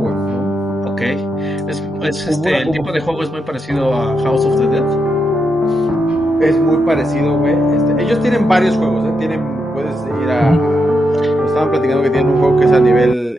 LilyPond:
<<
  \new Staff \with { instrumentName = "French horn" } { \time 3/4 \key c \dorian \tempo 4 = 56 g2 r4 | \key d \minor g'4. f'8 e'4 | d'4 a4. r8 | a'4. g'8 fis'4 | }
  \new Staff \with { instrumentName = "Grand piano" } { \clef bass \time 3/4 \key c \dorian g,8 g8 d8 g8 d8 g8 | \key d \minor d,16 a,16 f16 a16 d'16 f'16 d'16 a16 a,,16 e,16 g16 bes16 | d,16 a,16 f16 a16 d'16 a16 f16 a,16 f16 a16 f16 a,16 | g,16 d16 g16 bes16 d'16 g'16 d'16 bes16 d,16 a,16 a16 c'16 | }
>>